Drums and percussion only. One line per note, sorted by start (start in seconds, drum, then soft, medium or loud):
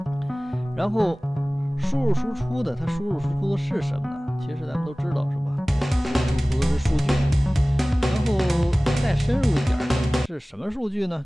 5.68 kick loud
5.68 ride medium
5.82 snare medium
5.92 kick loud
5.92 ride medium
6.05 snare soft
6.15 snare loud
6.15 ride medium
6.28 ride soft
6.39 ride medium
6.52 ride soft
6.62 ride loud
6.85 kick loud
6.85 ride medium
6.99 ride soft
7.09 snare loud
7.09 ride medium
7.32 kick loud
7.32 ride medium
7.56 kick loud
7.56 ride medium
7.79 snare soft
7.79 ride medium
7.92 kick medium
8.03 snare loud
8.03 ride medium
8.16 ride soft
8.26 ride medium
8.39 snare medium
8.50 ride medium
8.63 kick loud
8.73 kick loud
8.73 ride medium
8.86 snare loud
8.97 ride medium
9.20 ride medium
9.43 kick loud
9.43 ride medium
9.57 snare medium
9.67 kick loud
9.67 ride medium
9.80 snare soft
9.90 snare loud
9.90 ride medium
10.04 ride soft
10.14 snare loud
10.14 ride medium